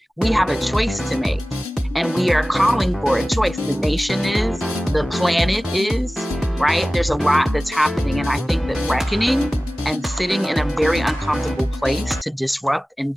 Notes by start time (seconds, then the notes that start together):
0.21 C2 E3 B3 C4 D4 B4, kick, closed hi-hat
0.35 C4
0.47 C2 E3 C4 D4 B4, open hi-hat
0.61 C2 B3, closed hi-hat
0.73 C4, kick, closed hi-hat
0.87 G2 D4
0.99 C2 E3 B3 C4 D4 B4, open hi-hat
1.13 C4, closed hi-hat
1.25 G1 B3, kick, closed hi-hat
1.39 C4, closed hi-hat
1.51 C2 D4, open hi-hat
1.65 B3, closed hi-hat
1.77 C4, kick, closed hi-hat
1.91 D4
2.02 E3 B3 C4 D4 B4, open hi-hat
2.16 C3 C4, closed hi-hat
2.28 E3 B3 C4 D4 B4, kick, closed hi-hat
2.42 C4, closed hi-hat
2.54 C2 E3 C4 D4 B4, open hi-hat
2.68 C2 B3, closed hi-hat
2.80 C4, kick, closed hi-hat
2.94 G2 D4
3.06 C2 E3 B3 C4 D4 B4, open hi-hat
3.20 C4, closed hi-hat
3.32 B3, kick, closed hi-hat
3.46 C4, closed hi-hat
3.57 C2 D4, open hi-hat
3.71 B3, closed hi-hat
3.83 C4, kick, closed hi-hat
3.97 D4, closed hi-hat
4.09 C2 E3 B3 C4 D4 B4, open hi-hat
4.23 C4, closed hi-hat
4.35 F2 F3 A3 E4 G4, kick, closed hi-hat
4.49 C4
4.61 F2 F3 A3 E4 G4, open hi-hat
4.75 F2 A3, closed hi-hat
4.87 C4, kick, closed hi-hat
5.01 C2 E4
5.12 F2 F3 A3 E4 G4, open hi-hat
5.27 C4, closed hi-hat
5.38 C2 A3, kick, closed hi-hat
5.52 C4, closed hi-hat
5.64 F2 E4, open hi-hat
5.78 A3, closed hi-hat
5.90 C4, kick, closed hi-hat
6.04 E4
6.16 F3 A3 E4 G4, open hi-hat
6.30 F1 C4, closed hi-hat
6.42 F3 A3 E4 G4, kick, closed hi-hat
6.56 C4, closed hi-hat
6.68 F2 F3 A3 E4 G4, open hi-hat
6.82 F2 A3, closed hi-hat
6.94 C4, kick, closed hi-hat
7.08 C2 E4
7.19 F2 F3 A3 E4 G4, open hi-hat
7.34 C4, closed hi-hat
7.46 A3, kick, closed hi-hat
7.60 C4, closed hi-hat
7.72 A4, open hi-hat
7.85 F2 F3 A3 E4 A4, closed hi-hat
7.97 F2 A3, kick, closed hi-hat
8.11 A3, closed hi-hat
8.23 C2 D4, open hi-hat
8.37 C3 G4, closed hi-hat
8.49 C2 E3 B3 C4 D4 B4, kick, closed hi-hat
8.63 C4
8.74 C2 E3 C4 D4 B4, open hi-hat
8.88 C2 B3, closed hi-hat
9.01 C4, kick, clap, closed hi-hat
9.15 G2 D4
9.26 C2 E3 B3 C4 D4 B4, open hi-hat
9.40 C4, closed hi-hat
9.52 G1 B3, kick, closed hi-hat
9.67 C4, closed hi-hat
9.78 C2 D4, open hi-hat
9.92 B3, closed hi-hat
10.04 C4, kick, clap, closed hi-hat
10.18 D4
10.30 E3 B3 C4 D4 B4, open hi-hat
10.44 C3 C4, closed hi-hat
10.55 E3 B3 C4 D4 B4, kick, closed hi-hat
10.69 C4, closed hi-hat
10.81 C2 E3 C4 D4 B4, open hi-hat
10.95 C2 B3, closed hi-hat
11.07 C4, kick, clap, closed hi-hat
11.21 G2 D4
11.33 C2 E3 B3 C4 D4 B4, open hi-hat
11.47 C4, closed hi-hat
11.59 B3, kick, closed hi-hat
11.73 C4, closed hi-hat
11.85 C2 D4, open hi-hat
11.98 B3, closed hi-hat
12.11 C4, kick, clap, closed hi-hat